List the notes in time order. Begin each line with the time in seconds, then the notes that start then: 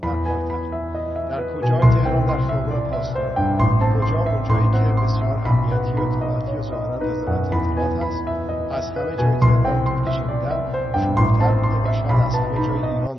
0.03 E2 B5
0.25 B3 G#5
0.50 B5
0.72 E5
0.94 D#5
1.16 E5
1.38 B4
1.62 B2 G#5
1.82 C2 C6
2.05 C4 G5
2.29 C6
2.49 E5
2.71 D5
2.93 E5
3.15 C5
3.36 G2 G5
3.59 A1 C6
3.81 C4 A5
4.02 C6
4.26 E5
4.49 A1 C6
4.73 C4 F#5
4.97 C6
5.21 E5
5.45 B1 B5
5.71 B3 F#5
5.96 D#4 B5
6.21 D#5
6.47 C#5
6.72 D#5
7.00 D#4 B4
7.27 F#2 F#5
7.52 E2 B5
7.77 B3 G#5
8.01 B5
8.27 E5
8.49 D#5
8.73 E5
8.96 B4
9.18 B2 G#5
9.42 C2 C6
9.64 C4 G5
9.86 C6
10.07 E5
10.28 D5
10.51 E5
10.74 C5
10.94 G2 G5
11.17 A1 C6
11.40 C4 A5
11.63 C6
11.85 E5
12.09 B1 B5
12.33 B3 A5
12.56 D#4 B5
12.83 D#5